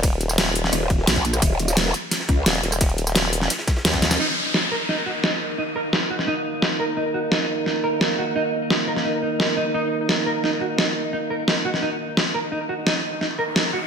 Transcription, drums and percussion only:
0.03 kick, closed hi-hat, ride, tambourine
0.12 closed hi-hat
0.20 closed hi-hat, tambourine
0.29 cross-stick, snare, tambourine
0.38 snare, closed hi-hat, ride, tambourine
0.46 snare
0.55 closed hi-hat, open hi-hat, tambourine
0.64 snare
0.72 closed hi-hat, ride, tambourine
0.81 closed hi-hat
0.90 kick, closed hi-hat
0.98 snare
1.07 snare, closed hi-hat, ride, tambourine
1.16 kick, closed hi-hat
1.25 closed hi-hat, tambourine
1.33 cross-stick, closed hi-hat, tambourine
1.42 kick, closed hi-hat, ride, tambourine
1.59 closed hi-hat, tambourine
1.68 snare, tambourine
1.76 snare, closed hi-hat, ride, tambourine
1.85 snare
1.94 closed hi-hat, tambourine
2.11 snare, closed hi-hat, ride, tambourine
2.20 snare
2.28 kick, closed hi-hat
2.46 snare, closed hi-hat, ride, tambourine
2.55 closed hi-hat
2.63 snare, closed hi-hat, tambourine
2.72 cross-stick, closed hi-hat, tambourine
2.81 kick, snare, closed hi-hat, ride, tambourine
2.89 closed hi-hat
2.98 closed hi-hat, tambourine
3.07 cross-stick, snare, tambourine
3.15 snare, closed hi-hat, ride, tambourine
3.24 snare
3.33 closed hi-hat, open hi-hat, tambourine
3.41 snare
3.50 snare, closed hi-hat, ride, tambourine
3.59 snare, closed hi-hat
3.67 kick, snare, closed hi-hat, tambourine
3.76 snare, closed hi-hat
3.85 snare, closed hi-hat, ride, tambourine
3.94 kick, snare, closed hi-hat
4.02 snare, closed hi-hat, tambourine
4.10 snare, closed hi-hat, tambourine
4.54 snare
4.89 snare
5.24 snare
5.93 snare
6.19 snare
6.62 snare
7.32 snare
7.66 snare
8.01 snare
8.70 snare
8.96 snare
9.40 snare
10.09 snare
10.44 snare
10.78 snare
11.48 snare
11.74 snare
12.17 snare
12.87 snare
13.21 snare
13.56 snare

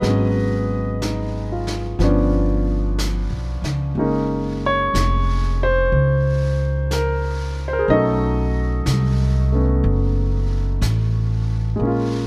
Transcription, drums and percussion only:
0.03 brush sweep, snare
1.02 brush sweep, snare, hi-hat pedal
1.67 snare
2.00 brush sweep, snare
2.98 brush sweep, snare, hi-hat pedal
3.64 snare
3.97 brush sweep
4.95 brush sweep, snare, hi-hat pedal
5.93 brush sweep
6.91 brush sweep, snare, hi-hat pedal
7.88 brush sweep
8.86 brush sweep, snare, hi-hat pedal
9.84 brush sweep
10.82 brush sweep, snare, hi-hat pedal
11.80 brush sweep

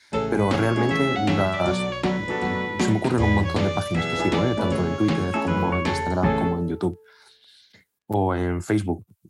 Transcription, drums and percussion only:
0.13 kick, ride
0.51 kick, snare, hi-hat pedal, ride
0.76 ride
0.89 kick, ride
1.27 kick, snare, hi-hat pedal, ride
1.52 ride
1.65 kick, ride
2.03 kick, snare, hi-hat pedal, ride
2.28 ride
2.41 kick, ride
2.79 kick, snare, hi-hat pedal, ride
3.04 snare, ride
3.18 kick, ride
3.56 kick, snare, hi-hat pedal, ride
3.81 ride
3.94 kick, ride
4.32 kick, snare, hi-hat pedal, ride
4.58 ride
4.70 kick, ride
5.08 kick, snare, hi-hat pedal, ride
5.34 ride
5.47 kick, ride
5.85 kick, snare, hi-hat pedal, ride
6.10 ride
6.23 kick

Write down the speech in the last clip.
pero realmente las, se me ocurren un montón de páginas que sigo, ¿eh? tanto en Twitter como en Instagram como en YouTube o en Facebook